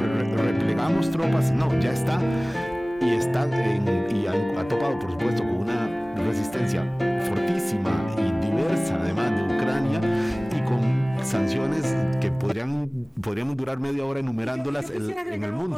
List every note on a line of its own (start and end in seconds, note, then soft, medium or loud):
0.00 0.46 A1 medium
0.00 0.53 A2 medium
0.00 0.34 G3 medium
0.00 0.35 C#4 medium
0.00 0.35 E4 medium
0.37 0.83 G3 medium
0.37 0.83 C#4 medium
0.37 0.83 E4 medium
0.55 0.83 A1 medium
0.55 1.19 E3 medium
0.88 1.08 G3 medium
0.88 1.08 C#4 medium
0.88 1.08 E4 medium
1.22 1.78 C2 loud
1.22 1.85 C3 medium
1.22 1.67 G3 medium
1.22 1.67 A#3 medium
1.22 1.67 E4 medium
1.70 2.15 G3 medium
1.70 2.15 A#3 medium
1.70 2.15 E4 medium
1.88 2.44 C2 medium
1.88 2.51 G2 medium
2.20 2.48 G3 medium
2.20 2.49 A#3 medium
2.20 2.49 E4 medium
2.54 3.17 F3 medium
2.54 2.85 C4 soft
2.54 2.85 F4 soft
2.54 2.86 A4 soft
3.01 3.47 C4 soft
3.01 3.47 F4 soft
3.01 3.47 A4 soft
3.20 3.83 C3 medium
3.51 3.72 C4 soft
3.51 3.72 F4 soft
3.51 3.72 A4 medium
3.86 4.49 G3 medium
3.86 4.31 D4 soft
3.86 4.31 F4 soft
3.86 4.31 A#4 medium
4.32 4.62 D4 soft
4.32 4.62 F4 medium
4.32 4.62 A#4 medium
4.52 5.15 D3 medium
4.70 5.14 D4 medium
4.70 5.14 F4 soft
4.70 5.15 A#4 medium
5.19 5.82 A#2 medium
5.19 5.50 A3 medium
5.19 5.50 D4 medium
5.19 5.51 F4 medium
5.67 6.12 A3 soft
5.67 6.13 D4 soft
5.67 6.13 F4 medium
5.86 6.49 F3 medium
6.18 6.46 A3 medium
6.18 6.46 D4 soft
6.18 6.47 F4 soft
6.53 7.15 C3 medium
6.53 6.84 G3 soft
6.53 6.84 C4 soft
6.53 6.84 F4 medium
7.00 7.18 G3 medium
7.00 7.29 C4 soft
7.00 7.29 F4 medium
7.19 7.35 G3 medium
7.36 7.80 G3 medium
7.36 7.80 C4 soft
7.36 7.80 F4 medium
7.85 8.48 A2 medium
7.85 8.04 G3 medium
7.85 8.04 C#4 medium
7.85 8.05 E4 medium
8.17 8.61 G3 soft
8.17 8.62 C#4 medium
8.17 8.62 E4 medium
8.51 9.14 E3 medium
8.69 9.12 G3 medium
8.69 9.13 C#4 medium
8.69 9.13 E4 medium
9.16 9.80 D3 medium
9.16 9.45 A3 medium
9.16 9.45 C4 soft
9.16 9.45 F4 medium
9.49 9.80 A3 soft
9.49 9.81 C4 soft
9.49 9.81 F4 medium
9.83 10.46 A2 medium
10.02 10.29 A3 medium
10.02 10.29 C4 medium
10.02 10.29 F4 medium
10.31 10.76 G3 medium
10.31 10.77 C4 medium
10.31 10.77 E4 medium
10.51 11.13 C3 medium
10.82 11.15 G3 medium
10.82 11.27 C4 soft
10.82 11.27 E4 medium
11.17 11.32 G3 medium
11.33 11.77 G3 medium
11.33 11.77 C4 soft
11.33 11.77 E4 medium
11.83 12.45 C3 medium
11.83 12.25 G3 soft
11.83 12.25 C4 soft
11.83 12.26 E4 medium
12.49 12.51 G3 medium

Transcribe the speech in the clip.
replegamos tropas, no, ya está y está en, y ha topado, por supuesto, con una resistencia fortísima y diversa, además de Ucrania, y con sanciones que podrían podríamos durar media hora enumerándolas en el mundo.